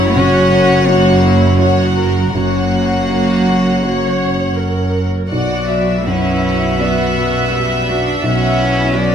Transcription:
Already playing: double bass section F#1, felt piano F#2, cello section F#2, cello F#3, viola section E4, french horn section F#4 C#5, violin section C#5 F#5
0.14 felt piano C#3, cello C#4, viola section F#4, violin section F#5
0.53 viola section F#4
0.88 felt piano F#3 F#4 C#5, cello A#3, viola section F#4
1.24 viola section E4
1.60 cello F#3, viola section F#4, violin section C#5 F#5
1.98 violin section A#4
2.33 double bass section F#1, cello section F#2, felt piano F#2, cello A#3, french horn section F#4 C#5, viola section F#4, violin section C#5 F#5
3.09 felt piano F#3, viola section F#4
3.82 felt piano F#3 F#4 C#5, viola section C#5
4.58 viola section A#4
5.29 double bass section B1, felt piano B1, cello F#3, french horn section F#4 B4, violin section D5 F#5
5.33 cello section B2, viola section F#4
5.67 violin section E5
6.06 felt piano F#2, cello C#4, viola section E4, violin section E5 F#5
6.79 felt piano F#3 F#4 D5, cello B3, viola section F#4
7.19 viola section F#4
7.55 viola section G3
7.89 cello D4, viola section F#4
8.21 felt piano B1, double bass section B1, cello section B2, cello C#4, french horn section F#4 B4, viola section F#4, violin section F#5
8.60 viola section E4
8.94 felt piano F#3, viola section F#4, violin section D5 E5

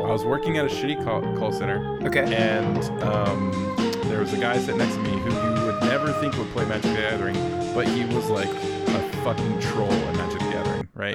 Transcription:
Already playing: fingered electric bass A1, reed electric piano F3 D#4 A4, tonewheel organ A4
0.20 reed electric piano F3 D#4 A4
0.34 muted fingered electric bass stroke
0.44 fingered electric bass G1, reed electric piano F3 D#4 G4
0.71 reed electric piano F3 D#4 A4, tonewheel organ G4
0.97 fingered electric bass F1, reed electric piano F3 D#4 F4
1.10 fingered electric bass A1
1.22 fingered electric bass A#1, reed electric piano G#3 C#4 A#4, tonewheel organ G4
1.48 reed electric piano G#3 C#4 A#4
1.62 fingered electric bass C2
1.73 fingered electric bass C#2, reed electric piano G#3 C#4 A#4, tonewheel organ G#4
2.00 fingered electric bass D#2, reed electric piano G#3 C#4 G4, tonewheel organ F4
2.24 fingered electric bass C#2, reed electric piano G#3 C#4 A#4, snare
2.38 fingered electric bass A#1, snare
2.50 reed electric piano G#3 C#4 A#4
2.63 fingered electric bass A#1, high tom
2.75 fingered electric bass C#2, reed electric piano G#3 C#4 A#4, tonewheel organ G#4, mid tom
3.01 fingered electric bass C2, reed electric piano G#3 C#4 A#4, tonewheel organ C5, floor tom
3.14 fingered electric bass A#1, floor tom
3.26 fingered electric bass G#1, reed electric piano G3 C4 G#4, kick, closed hi-hat
3.52 reed electric piano G3 C4 D#4, closed hi-hat
3.64 fingered electric bass G1
3.77 fingered electric bass G#1, reed electric piano G3 C4 G#4, tonewheel organ A#4, snare, closed hi-hat
4.03 fingered electric bass A#1, reed electric piano G3 C4 G#4, tonewheel organ G#4, kick, closed hi-hat
4.19 tonewheel organ G4
4.27 reed electric piano G3 C4 G#4, closed hi-hat
4.41 muted fingered electric bass stroke
4.53 fingered electric bass G#1, reed electric piano G3 C4 G4, closed hi-hat
4.69 tonewheel organ A#4
4.79 fingered electric bass G#2, reed electric piano G3 C4 G#4, tonewheel organ C5, snare, closed hi-hat
5.04 fingered electric bass D#2, reed electric piano G3 C4 G4, kick, closed hi-hat
5.30 fingered electric bass F1, reed electric piano F3 D#4 G#4, kick, closed hi-hat
5.35 tonewheel organ D#5
5.56 reed electric piano F3 D#4 G#4, kick, closed hi-hat
5.69 fingered electric bass G1
5.81 fingered electric bass G#1, reed electric piano F3 D#4 G#4, snare, closed hi-hat
6.06 fingered electric bass G1, reed electric piano F3 D#4 G#4, kick, closed hi-hat
6.32 reed electric piano F3 D#4 G#4, kick, closed hi-hat
6.46 muted fingered electric bass stroke
6.57 fingered electric bass F1, reed electric piano F3 D#4 G#4, kick, closed hi-hat
6.71 snare
6.83 fingered electric bass D#1, reed electric piano F3 D#4 G#4, tonewheel organ G#4, snare, closed hi-hat
7.09 fingered electric bass E1, reed electric piano F3 D#4 G#4, tonewheel organ F4, closed hi-hat
7.34 fingered electric bass F1, reed electric piano F3 D#4 A4, kick, closed hi-hat
7.60 reed electric piano F3 D#4 A4, closed hi-hat
7.73 fingered electric bass F1
7.85 fingered electric bass G1, reed electric piano F3 D#4 A4, tonewheel organ G4, snare, closed hi-hat
8.11 fingered electric bass A1, reed electric piano F3 D#4 A4, kick, closed hi-hat
8.15 tonewheel organ A4
8.36 reed electric piano F3 D#4 A4, closed hi-hat
8.40 tonewheel organ G4
8.50 muted fingered electric bass stroke
8.61 fingered electric bass G1, reed electric piano F3 D#4 A4, closed hi-hat
8.86 reed electric piano F3 D#4 A4, snare, closed hi-hat
9.12 fingered electric bass F1, reed electric piano F3 D#4 A4, tonewheel organ G#4, kick, closed hi-hat
9.26 fingered electric bass A1
9.38 fingered electric bass A#1, reed electric piano G#3 C#4 A#4, kick, closed hi-hat
9.63 reed electric piano G#3 C#4 A#4, kick, snare, closed hi-hat
9.77 fingered electric bass C2
9.89 fingered electric bass C#2, reed electric piano G#3 C#4 A#4, snare, closed hi-hat
10.13 fingered electric bass D#2, reed electric piano G#3 C#4 G4 C6, kick, closed hi-hat
10.39 reed electric piano G#3 C#4 D#4 A#5, kick, closed hi-hat
10.53 muted fingered electric bass stroke
10.65 fingered electric bass C#2, reed electric piano G#3 C#4 A#4 G#5, kick, closed hi-hat

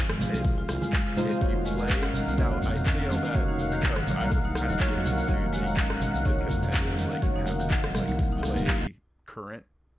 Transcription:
Already playing: synth stab G#3 D#4 F4 C5, analog synth pad F4 G#4 F5
0.09 analog synth bass G#1, marimba G#3, cross-stick, muted conga
0.20 mid tom, open hi-hat, high conga, shaker
0.33 analog synth bass C2, marimba C4, closed hi-hat, shaker
0.44 kick, closed hi-hat, mid tom, muted conga, shaker
0.58 marimba F4, closed hi-hat
0.69 analog synth bass C2, cross-stick, open hi-hat, shaker
0.81 marimba G#3, closed hi-hat, high conga, low conga, shaker
0.93 marimba G#3, kick, clap, closed hi-hat, muted conga, high conga, shaker
1.06 marimba C3, closed hi-hat
1.17 synth stab G#3 D#4 F4 C5, mid tom, open hi-hat, high conga, low conga, shaker
1.30 marimba C4, closed hi-hat, muted conga, shaker
1.41 analog synth bass F1, synth stab A#3 D#4 F#4 C#5, analog synth pad D#4 A#4 F#5, kick, closed hi-hat, high conga, low conga, shaker
1.65 marimba G#3, open hi-hat, muted conga, shaker
1.78 closed hi-hat, shaker
1.89 marimba C#4, kick, clap, closed hi-hat, shaker
2.03 analog synth bass G#1, cross-stick, muted conga
2.14 marimba D#3, mid tom, open hi-hat, high conga, shaker
2.27 analog synth bass C2, closed hi-hat, shaker
2.38 marimba C#3, synth stab A#3 D#4 F#4 C#5, kick, closed hi-hat, muted conga, low conga, shaker
2.51 closed hi-hat
2.62 analog synth bass F2, marimba A#3, kick, open hi-hat, high conga, low conga, shaker
2.75 marimba D#3, closed hi-hat, mid tom, shaker
2.86 marimba C#4, kick, clap, closed hi-hat, muted conga, shaker
2.99 closed hi-hat
3.10 marimba D#3, open hi-hat, high conga, shaker
3.24 closed hi-hat, muted conga, shaker
3.34 analog synth bass F1, marimba C#3, synth stab A#3 D#4 F#4 C#5, kick, closed hi-hat, high conga, low conga, shaker
3.48 marimba D#4
3.59 open hi-hat, muted conga, shaker
3.72 marimba D#3, closed hi-hat, shaker
3.83 kick, clap, closed hi-hat, shaker
3.96 analog synth bass G#1, marimba F#3, cross-stick, muted conga
4.07 mid tom, open hi-hat, high conga, shaker
4.20 analog synth bass C2, marimba A#3, closed hi-hat, shaker
4.31 kick, closed hi-hat, mid tom, muted conga, shaker
4.44 marimba D#4, closed hi-hat
4.55 cross-stick, open hi-hat, shaker
4.69 analog synth bass D#1, marimba F#3, closed hi-hat, high conga, low conga, shaker
4.80 marimba F#3, synth stab A#3 D#4 F#4 C#5, kick, clap, closed hi-hat, muted conga, high conga, shaker
4.93 analog synth bass F2, marimba A#2, closed hi-hat
5.04 analog synth bass C2, mid tom, open hi-hat, high conga, low conga, shaker
5.17 marimba A#3, closed hi-hat, muted conga, shaker
5.28 analog synth bass F1, marimba D#3, synth stab A#3 D#4 F#4 C#5, kick, closed hi-hat, high conga, low conga, shaker
5.53 marimba G#3, open hi-hat, muted conga, shaker
5.66 closed hi-hat, shaker
5.77 marimba C#4, kick, clap, closed hi-hat, shaker
5.90 analog synth bass G#1, cross-stick, muted conga
6.01 marimba D#3, mid tom, open hi-hat, high conga, shaker
6.14 analog synth bass C2, closed hi-hat, shaker
6.25 marimba C#3, synth stab A#3 D#4 F#4 C#5, kick, closed hi-hat, muted conga, low conga, shaker
6.39 closed hi-hat
6.49 analog synth bass F2, marimba A#3, kick, open hi-hat, high conga, low conga, shaker
6.63 marimba D#3, closed hi-hat, mid tom, shaker
6.74 marimba C#4, kick, clap, closed hi-hat, muted conga, shaker
6.87 closed hi-hat
6.98 marimba D#3, open hi-hat, high conga, shaker
7.11 closed hi-hat, muted conga, shaker
7.22 analog synth bass F1, marimba C#3, synth stab A#3 D#4 F#4 C#5, kick, closed hi-hat, high conga, low conga, shaker
7.36 marimba D#4
7.46 open hi-hat, muted conga, shaker
7.59 marimba D#3, closed hi-hat, shaker
7.71 kick, clap, closed hi-hat, shaker
7.84 analog synth bass G#1, marimba F#3, cross-stick, closed hi-hat, muted conga
7.95 cross-stick, mid tom, open hi-hat, high conga, shaker
8.07 analog synth bass C2, marimba A#3, closed hi-hat, shaker
8.19 kick, closed hi-hat, mid tom, swell, muted conga, shaker
8.32 marimba D#4, closed hi-hat
8.43 cross-stick, open hi-hat, shaker
8.56 analog synth bass D#1, marimba F#3, closed hi-hat, high conga, low conga, shaker
8.67 marimba A#3, kick, clap, closed hi-hat, muted conga, high conga, shaker
8.80 analog synth bass F2, marimba D#3, closed hi-hat

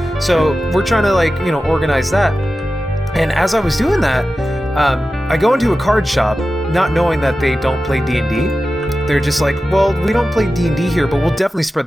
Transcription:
Already playing: woodwind section C3 A3 F4, fm electric piano C4 F4 A4 C5, alto saxophone F4
0.13 fingered electric bass G1, alto saxophone D5
0.38 fingered electric bass F1, fm electric piano C4 F4 G4 C5, alto saxophone C5
0.45 fm electric piano A4
0.63 fingered electric bass F1
0.88 fingered electric bass F1
1.13 fingered electric bass F1, alto saxophone A#4
1.40 alto saxophone A4
1.63 fingered electric bass F1, alto saxophone A4
1.88 fingered electric bass F1
2.12 fingered electric bass G1, fm electric piano G2 D4 G4 A#4 D5, woodwind section D3 A#3 G4, alto saxophone D5
2.39 alto saxophone C5
2.63 fingered electric bass G1
2.88 fingered electric bass G1
3.12 fingered electric bass G1, alto saxophone D5
3.38 alto saxophone A#4
3.63 fingered electric bass G1
3.88 fingered electric bass G1
4.12 fingered electric bass A#1, alto saxophone A#4
4.37 fingered electric bass C2, fm electric piano C3 D4 G4 C5 D5, woodwind section C4 G4, alto saxophone G4
4.62 fingered electric bass C2
4.87 fingered electric bass C2, alto saxophone E4
5.12 fingered electric bass C2, alto saxophone D4
5.62 fingered electric bass C2, alto saxophone A4
5.87 fingered electric bass C2, alto saxophone G4
6.13 fingered electric bass C2, alto saxophone C5
6.37 fingered electric bass D2, fm electric piano D3 D4 F4 A4 C5, woodwind section D3 C4 F4, alto saxophone A4
6.64 alto saxophone A4
6.88 fingered electric bass D2
7.13 fingered electric bass D2
7.37 fingered electric bass D2, alto saxophone G4
7.62 fingered electric bass D2, alto saxophone A4
7.87 fingered electric bass D2, alto saxophone G4
8.13 fingered electric bass D2, alto saxophone C5
8.36 fingered electric bass D2, fm electric piano D3 D4 F4 A4 C5
8.65 alto saxophone A4
8.88 fingered electric bass D2, alto saxophone A4
9.12 fingered electric bass D2
9.38 fingered electric bass D2, alto saxophone A4
9.63 fingered electric bass D2, alto saxophone A#4
9.88 fingered electric bass D2, alto saxophone A4
10.13 fingered electric bass D2, alto saxophone D5
10.37 fingered electric bass A#1, fm electric piano A#2 D4 F4 G4 A#4, woodwind section A#3 G4, alto saxophone A#4
10.65 alto saxophone C5
10.88 fingered electric bass A#1, alto saxophone A#4
11.13 fingered electric bass A#1, alto saxophone D5

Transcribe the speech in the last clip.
So we're trying to like you know organize that. And as I was doing that, um, I go into a card shop, not knowing that they don't play D and D. They're just like, well, we don't play D and D here, but we'll definitely spread